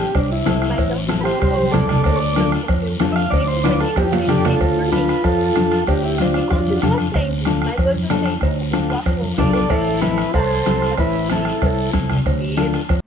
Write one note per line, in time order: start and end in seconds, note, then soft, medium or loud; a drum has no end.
0.00 0.14 G4 medium
0.15 0.40 C2 loud
0.15 0.30 D4 medium
0.15 bombo low medium
0.15 bombo rim loud
0.15 cowbell medium
0.15 long guiro medium
0.32 0.93 E4 medium
0.46 0.72 C2 medium
0.46 0.68 C4 medium
0.46 0.69 E4 medium
0.46 0.69 A4 medium
0.46 bombo rim medium
0.46 cowbell medium
0.46 high conga medium
0.46 low timbale medium
0.46 short guiro medium
0.62 bombo rim medium
0.62 short guiro medium
0.78 1.29 A1 medium
0.78 bombo low medium
0.78 bombo rim medium
0.78 cowbell loud
0.78 long guiro medium
1.09 1.32 C4 medium
1.09 1.32 E4 medium
1.09 1.32 A4 medium
1.09 bombo rim loud
1.09 cowbell medium
1.09 high conga medium
1.09 short guiro medium
1.21 1.39 G4 medium
1.21 1.23 B4 medium
1.25 1.39 C5 medium
1.25 bombo rim medium
1.25 short guiro medium
1.40 1.67 C2 loud
1.40 1.55 G4 medium
1.40 1.55 C5 medium
1.40 bombo low medium
1.40 bombo rim medium
1.40 cowbell medium
1.40 long guiro medium
1.56 1.72 G4 medium
1.56 1.73 C5 medium
1.56 high conga medium
1.71 1.99 C2 medium
1.71 1.96 C4 medium
1.71 1.96 E4 medium
1.71 1.86 A4 medium
1.71 1.97 A4 medium
1.71 1.87 D5 medium
1.71 bombo rim medium
1.71 cowbell medium
1.71 high conga medium
1.71 low conga medium
1.71 short guiro medium
1.87 2.02 A4 medium
1.87 2.02 D5 medium
1.87 bombo rim medium
1.87 low conga medium
1.87 short guiro medium
2.03 2.56 D2 loud
2.03 2.19 A4 medium
2.03 2.19 D5 medium
2.03 bombo low medium
2.03 bombo rim medium
2.03 cowbell loud
2.03 long guiro medium
2.15 2.18 C#5 medium
2.20 2.52 D5 loud
2.36 2.59 D4 medium
2.36 2.60 F4 medium
2.36 2.60 A4 medium
2.36 bombo rim medium
2.36 cowbell medium
2.36 high conga medium
2.36 short guiro medium
2.52 bombo rim medium
2.52 short guiro medium
2.68 2.94 F2 medium
2.68 bombo low medium
2.68 bombo rim medium
2.68 cowbell medium
2.68 long guiro medium
3.00 3.26 F2 medium
3.00 3.23 D4 loud
3.00 3.24 F4 medium
3.00 3.24 A4 loud
3.00 bombo rim medium
3.00 cowbell medium
3.00 high conga loud
3.00 low timbale medium
3.00 short guiro medium
3.12 3.15 E5 medium
3.12 3.32 F5 loud
3.12 bombo rim loud
3.17 short guiro medium
3.30 3.83 D2 medium
3.30 3.47 D5 medium
3.30 bombo low medium
3.30 bombo rim medium
3.30 cowbell loud
3.30 long guiro medium
3.48 3.64 C5 medium
3.64 3.87 D4 medium
3.64 3.87 F4 medium
3.64 3.87 B4 medium
3.64 3.80 D5 medium
3.64 bombo rim medium
3.64 cowbell medium
3.64 high conga medium
3.64 high timbale loud
3.64 short guiro medium
3.80 3.96 A4 medium
3.80 bombo rim medium
3.80 short guiro medium
3.96 4.22 F2 loud
3.96 4.12 G4 medium
3.96 bombo low medium
3.96 bombo rim medium
3.96 cowbell loud
3.96 low timbale medium
3.96 long guiro medium
4.12 4.28 F4 loud
4.12 high conga medium
4.12 low timbale loud
4.28 4.54 F2 medium
4.28 4.51 D4 medium
4.28 4.51 F4 medium
4.28 4.45 G4 medium
4.28 4.52 G4 medium
4.28 4.44 A4 medium
4.28 4.46 D5 loud
4.28 bombo rim medium
4.28 cowbell medium
4.28 high conga medium
4.28 low conga medium
4.28 short guiro medium
4.44 4.60 A3 medium
4.44 4.61 D4 medium
4.44 4.90 F4 medium
4.44 4.90 A4 loud
4.44 bombo rim medium
4.44 low conga medium
4.44 low timbale medium
4.44 short guiro medium
4.60 5.11 D2 medium
4.60 bombo low medium
4.60 bombo rim medium
4.60 cowbell loud
4.60 long guiro medium
4.92 5.15 D4 medium
4.92 5.14 F4 medium
4.92 5.23 F4 medium
4.92 5.15 A4 medium
4.92 5.25 B4 medium
4.92 bombo rim medium
4.92 cowbell medium
4.92 high conga medium
4.92 short guiro medium
5.08 bombo rim medium
5.08 short guiro medium
5.24 5.50 F2 medium
5.24 5.84 F4 medium
5.24 5.84 A4 loud
5.24 bombo low medium
5.24 bombo rim medium
5.24 cowbell medium
5.24 long guiro medium
5.55 5.81 F2 medium
5.55 5.79 D4 medium
5.55 5.79 F4 medium
5.55 5.79 A4 medium
5.55 bombo rim loud
5.55 cowbell medium
5.55 high conga medium
5.55 short guiro medium
5.71 bombo rim medium
5.71 short guiro medium
5.87 6.39 D2 medium
5.87 6.03 D4 medium
5.87 6.03 G4 medium
5.87 bombo low medium
5.87 bombo rim medium
5.87 cowbell loud
5.87 long guiro medium
6.04 6.19 E4 medium
6.04 6.19 G4 medium
6.18 6.43 D4 medium
6.18 6.80 D4 soft
6.18 6.80 F4 medium
6.18 6.43 F4 medium
6.18 6.43 C5 medium
6.18 bombo rim medium
6.18 cowbell medium
6.18 high conga medium
6.18 short guiro medium
6.34 bombo rim medium
6.34 short guiro medium
6.51 6.77 F2 medium
6.51 bombo low medium
6.51 bombo rim medium
6.51 cowbell medium
6.51 long guiro medium
6.67 high conga medium
6.82 7.09 F2 medium
6.82 7.06 D4 medium
6.82 7.06 F4 medium
6.82 7.06 A4 loud
6.82 bombo rim loud
6.82 cowbell medium
6.82 high conga medium
6.82 low conga medium
6.82 short guiro medium
6.98 bombo rim medium
6.98 short guiro medium
7.14 7.66 D2 loud
7.14 bombo low medium
7.14 bombo rim medium
7.14 cowbell loud
7.14 long guiro medium
7.45 7.69 D4 medium
7.45 7.69 F4 medium
7.45 7.70 A4 medium
7.45 bombo rim medium
7.45 cowbell medium
7.45 high conga medium
7.45 short guiro medium
7.62 bombo rim medium
7.62 short guiro medium
7.77 8.04 F2 medium
7.77 bombo low medium
7.77 bombo rim medium
7.77 cowbell medium
7.77 long guiro medium
7.94 high conga medium
8.10 8.36 F2 medium
8.10 8.33 D4 medium
8.10 8.33 F4 medium
8.10 8.33 A4 loud
8.10 bombo rim loud
8.10 cowbell medium
8.10 high conga medium
8.10 low timbale medium
8.10 short guiro medium
8.26 bombo rim medium
8.26 short guiro medium
8.41 8.93 D2 medium
8.41 bombo low medium
8.41 bombo rim medium
8.41 cowbell loud
8.41 long guiro medium
8.73 8.96 D4 medium
8.73 8.96 F4 medium
8.73 8.97 A4 medium
8.73 bombo rim medium
8.73 cowbell medium
8.73 high conga medium
8.73 short guiro medium
8.90 bombo rim medium
8.90 short guiro medium
9.06 9.32 F2 medium
9.06 bombo low medium
9.06 bombo rim medium
9.06 cowbell medium
9.06 long guiro medium
9.22 high conga medium
9.38 9.64 B1 medium
9.38 9.61 D4 medium
9.38 9.61 F4 medium
9.38 9.61 A4 medium
9.38 9.69 A4 medium
9.38 9.72 D5 medium
9.38 bombo low medium
9.38 bombo rim medium
9.38 cowbell medium
9.38 high conga medium
9.38 low conga medium
9.38 low timbale medium
9.38 short guiro medium
9.53 bombo rim medium
9.53 short guiro medium
9.69 10.21 A1 loud
9.69 10.01 E4 medium
9.69 10.00 A4 loud
9.69 bombo low medium
9.69 bombo rim medium
9.69 cowbell loud
9.69 long guiro medium
10.01 10.25 C4 medium
10.01 10.25 E4 medium
10.01 10.32 E4 medium
10.01 10.25 A4 medium
10.01 10.31 B4 medium
10.01 bombo rim medium
10.01 cowbell medium
10.01 high conga medium
10.01 short guiro medium
10.18 bombo rim medium
10.18 short guiro medium
10.34 10.59 C2 loud
10.34 10.94 A4 medium
10.34 10.94 C5 loud
10.34 bombo low medium
10.34 bombo rim medium
10.34 cowbell medium
10.34 long guiro medium
10.66 10.92 C2 medium
10.66 10.89 C4 medium
10.66 10.89 E4 medium
10.66 10.89 G4 medium
10.66 bombo rim medium
10.66 cowbell medium
10.66 high conga medium
10.66 short guiro medium
10.82 bombo rim medium
10.82 short guiro medium
10.97 11.49 A1 medium
10.97 11.29 E4 medium
10.97 11.28 B4 medium
10.97 bombo low medium
10.97 bombo rim medium
10.97 cowbell loud
10.97 long guiro medium
11.30 11.53 C4 medium
11.30 11.90 E4 medium
11.30 11.53 E4 medium
11.30 11.91 A4 medium
11.30 11.53 A4 medium
11.30 bombo rim medium
11.30 cowbell medium
11.30 high conga medium
11.30 short guiro medium
11.45 bombo rim medium
11.45 short guiro medium
11.62 11.87 C2 medium
11.62 bombo low medium
11.62 bombo rim medium
11.62 cowbell medium
11.62 long guiro medium
11.93 12.19 C2 medium
11.93 12.16 C4 medium
11.93 12.16 E4 medium
11.93 12.16 A4 medium
11.93 bombo low medium
11.93 bombo rim medium
11.93 cowbell medium
11.93 high conga medium
11.93 low conga medium
11.93 short guiro medium
12.10 bombo rim medium
12.10 low conga medium
12.10 short guiro medium
12.26 12.77 D2 medium
12.26 bombo low medium
12.26 bombo rim medium
12.26 cowbell loud
12.26 long guiro medium
12.57 12.80 D4 medium
12.57 12.80 F4 medium
12.57 12.80 A4 loud
12.57 bombo rim medium
12.57 cowbell medium
12.57 high conga medium
12.57 short guiro medium
12.73 bombo rim medium
12.73 short guiro medium
12.89 13.00 F2 loud
12.89 bombo low medium
12.89 bombo rim medium
12.89 cowbell medium
12.89 long guiro medium